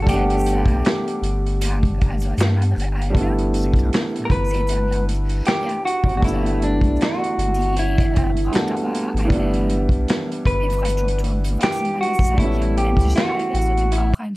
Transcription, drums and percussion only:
0.07 kick, closed hi-hat
0.30 closed hi-hat
0.46 closed hi-hat
0.66 kick, closed hi-hat
0.85 snare, clap, closed hi-hat
1.08 closed hi-hat
1.23 closed hi-hat
1.46 closed hi-hat
1.62 closed hi-hat
1.83 kick, closed hi-hat
2.01 kick, closed hi-hat
2.22 closed hi-hat
2.38 snare, clap, closed hi-hat
2.62 closed hi-hat
2.80 closed hi-hat
3.01 closed hi-hat
3.15 kick, closed hi-hat
3.38 closed hi-hat
3.54 closed hi-hat
3.73 kick, closed hi-hat
3.93 snare, clap, closed hi-hat
4.16 closed hi-hat
4.30 kick, closed hi-hat
4.54 closed hi-hat
4.69 closed hi-hat
4.92 closed hi-hat
5.09 closed hi-hat
5.29 closed hi-hat
5.45 snare, clap, closed hi-hat
5.69 closed hi-hat
5.87 closed hi-hat
6.04 kick
6.09 closed hi-hat
6.22 kick, closed hi-hat
6.46 closed hi-hat
6.62 closed hi-hat
6.81 kick, closed hi-hat
7.01 snare, clap, closed hi-hat
7.24 closed hi-hat
7.39 closed hi-hat
7.62 closed hi-hat
7.76 closed hi-hat
7.98 kick, closed hi-hat
8.16 kick, closed hi-hat
8.37 closed hi-hat
8.53 snare, clap, closed hi-hat
8.77 closed hi-hat
8.95 closed hi-hat
9.17 closed hi-hat
9.30 kick, closed hi-hat
9.53 closed hi-hat
9.69 closed hi-hat
9.89 kick, closed hi-hat
10.08 snare, clap, closed hi-hat
10.32 closed hi-hat
10.45 kick, closed hi-hat
10.70 closed hi-hat
10.85 closed hi-hat
11.08 closed hi-hat
11.24 closed hi-hat
11.44 closed hi-hat
11.61 snare, clap, closed hi-hat
11.85 closed hi-hat
12.03 closed hi-hat
12.19 kick
12.24 closed hi-hat
12.38 kick, closed hi-hat
12.62 closed hi-hat
12.77 closed hi-hat
12.97 kick, closed hi-hat
13.16 snare, clap, closed hi-hat
13.39 closed hi-hat
13.55 closed hi-hat
13.77 closed hi-hat
13.92 closed hi-hat

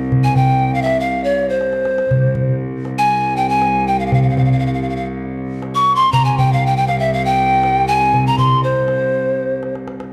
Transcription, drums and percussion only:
0.12 darbuka dum
0.23 darbuka ka
0.36 darbuka dum
0.49 darbuka ka
0.86 darbuka tek
1.25 darbuka ka
1.37 darbuka ka
1.48 darbuka ka
1.61 darbuka tek
1.73 darbuka ka
1.85 darbuka tek
1.98 darbuka ka
2.11 darbuka dum
2.23 darbuka ka
2.35 darbuka dum
2.61 darbuka ka
2.85 darbuka tek
3.37 darbuka ka
3.62 darbuka tek
4.12 darbuka dum
4.25 darbuka ka
4.37 darbuka dum
4.63 darbuka ka
5.38 darbuka ka
5.62 darbuka tek
6.13 darbuka dum
6.26 darbuka ka
6.38 darbuka dum
6.63 darbuka ka
6.88 darbuka tek
7.63 darbuka tek
8.14 darbuka dum
8.26 darbuka ka
8.38 darbuka dum
8.51 darbuka ka
8.63 darbuka ka
8.88 darbuka tek
9.26 darbuka ka
9.38 darbuka ka
9.50 darbuka ka
9.63 darbuka tek
9.75 darbuka ka
9.88 darbuka tek
10.00 darbuka ka

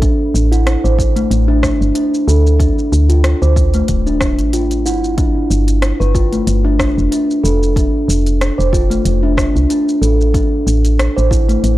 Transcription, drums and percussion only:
0.02 kick, closed hi-hat, shaker
0.35 shaker
0.53 closed hi-hat, shaker
0.67 cross-stick, closed hi-hat, shaker
0.85 shaker
0.99 kick, shaker
1.16 closed hi-hat, shaker
1.31 closed hi-hat, shaker
1.63 kick, cross-stick, shaker
1.82 shaker
1.95 closed hi-hat, shaker
2.14 shaker
2.29 shaker
2.47 shaker
2.60 kick, closed hi-hat, shaker
2.79 shaker
2.93 shaker
3.10 closed hi-hat, shaker
3.24 cross-stick, closed hi-hat, shaker
3.43 shaker
3.56 kick, shaker
3.74 closed hi-hat, shaker
3.88 kick, closed hi-hat, shaker
4.07 shaker
4.21 kick, cross-stick, shaker
4.39 closed hi-hat, shaker
4.53 closed hi-hat, shaker
4.71 closed hi-hat, shaker
4.86 shaker
5.04 shaker
5.18 kick, closed hi-hat, shaker
5.51 shaker
5.68 closed hi-hat, shaker
5.82 cross-stick, closed hi-hat, shaker
6.01 shaker
6.15 kick, shaker
6.33 closed hi-hat, shaker
6.47 closed hi-hat, shaker
6.79 kick, cross-stick, shaker
6.98 shaker
7.12 closed hi-hat, shaker
7.31 shaker
7.45 shaker
7.63 shaker
7.76 kick, closed hi-hat, shaker
8.10 shaker
8.26 closed hi-hat, shaker
8.41 cross-stick, closed hi-hat, shaker
8.60 shaker
8.73 kick, shaker
8.91 closed hi-hat, shaker
9.05 closed hi-hat, shaker
9.37 kick, cross-stick, shaker
9.56 shaker
9.70 closed hi-hat, shaker
9.89 shaker
10.03 shaker
10.21 shaker
10.34 kick, closed hi-hat, shaker
10.68 shaker
10.85 closed hi-hat, shaker
10.99 cross-stick, closed hi-hat, shaker
11.18 shaker
11.31 kick, shaker
11.49 closed hi-hat, shaker
11.64 closed hi-hat, shaker

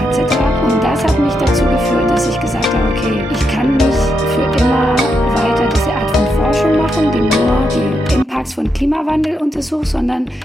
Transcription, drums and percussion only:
0.30 cross-stick, closed hi-hat
0.70 closed hi-hat
1.08 kick, closed hi-hat
1.47 kick, closed hi-hat
1.85 closed hi-hat
2.24 closed hi-hat
2.63 cross-stick, closed hi-hat
3.02 closed hi-hat
3.40 kick, closed hi-hat
3.80 kick, closed hi-hat, tambourine
4.18 closed hi-hat
4.58 kick, closed hi-hat, tambourine
4.97 cross-stick, closed hi-hat, tambourine
5.36 closed hi-hat, tambourine
5.75 kick, closed hi-hat
6.14 kick, closed hi-hat, tambourine
6.53 closed hi-hat
6.92 closed hi-hat, tambourine
7.31 cross-stick, closed hi-hat, tambourine
7.70 closed hi-hat, tambourine
8.09 kick, closed hi-hat

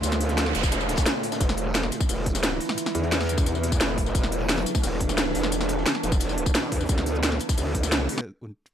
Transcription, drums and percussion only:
0.03 closed hi-hat, tambourine
0.11 snare, closed hi-hat, tambourine
0.21 closed hi-hat
0.29 snare, closed hi-hat
0.37 snare, closed hi-hat, tambourine
0.46 snare
0.55 closed hi-hat, tambourine
0.63 kick, tambourine
0.72 snare, closed hi-hat, tambourine
0.81 tambourine
0.89 snare, closed hi-hat
0.97 kick, snare, closed hi-hat, tambourine
1.06 snare, closed hi-hat, tambourine
1.15 snare
1.23 closed hi-hat, open hi-hat
1.32 snare, closed hi-hat, tambourine
1.41 kick, closed hi-hat, tambourine
1.49 snare, closed hi-hat, tambourine
1.57 closed hi-hat
1.74 snare, closed hi-hat, tambourine
1.83 snare
1.92 closed hi-hat, tambourine
2.00 kick, snare, tambourine
2.09 closed hi-hat, open hi-hat, tambourine
2.26 kick, closed hi-hat
2.35 snare, tambourine
2.43 snare, closed hi-hat, tambourine
2.52 snare
2.60 open hi-hat
2.69 snare, tambourine
2.78 closed hi-hat, tambourine
2.86 snare, closed hi-hat, tambourine
2.95 closed hi-hat
3.03 closed hi-hat
3.12 snare, closed hi-hat, tambourine
3.21 snare, closed hi-hat
3.29 closed hi-hat, tambourine
3.37 kick, closed hi-hat, tambourine
3.46 closed hi-hat, tambourine
3.55 snare, tambourine
3.63 closed hi-hat
3.72 kick, tambourine
3.80 snare, closed hi-hat, tambourine
3.98 kick, closed hi-hat, open hi-hat
4.06 snare, tambourine
4.15 kick, closed hi-hat, tambourine
4.23 snare, closed hi-hat, tambourine
4.32 closed hi-hat
4.49 snare, closed hi-hat, tambourine
4.58 snare
4.66 closed hi-hat, tambourine
4.75 kick, snare, tambourine
4.83 closed hi-hat, open hi-hat, tambourine
5.00 kick, closed hi-hat
5.09 snare, tambourine
5.18 snare, closed hi-hat, tambourine
5.26 snare
5.35 closed hi-hat, open hi-hat
5.43 snare, tambourine
5.52 closed hi-hat, tambourine
5.61 snare, closed hi-hat, tambourine
5.69 closed hi-hat
5.77 snare
5.86 snare, closed hi-hat, tambourine
5.95 snare
6.03 closed hi-hat, tambourine
6.12 kick, closed hi-hat, tambourine
6.20 closed hi-hat, tambourine
6.29 snare, tambourine
6.38 closed hi-hat
6.46 kick, tambourine
6.55 snare, closed hi-hat, tambourine
6.72 kick, closed hi-hat, open hi-hat
6.81 snare, tambourine
6.89 kick, closed hi-hat, tambourine
6.98 snare, closed hi-hat, tambourine
7.06 closed hi-hat
7.23 snare, closed hi-hat, tambourine
7.32 snare
7.39 closed hi-hat, tambourine
7.49 kick, snare, tambourine
7.57 closed hi-hat, open hi-hat, tambourine
7.75 kick, closed hi-hat
7.83 snare, tambourine
7.92 snare, closed hi-hat, tambourine
8.00 snare
8.09 open hi-hat
8.18 snare, tambourine

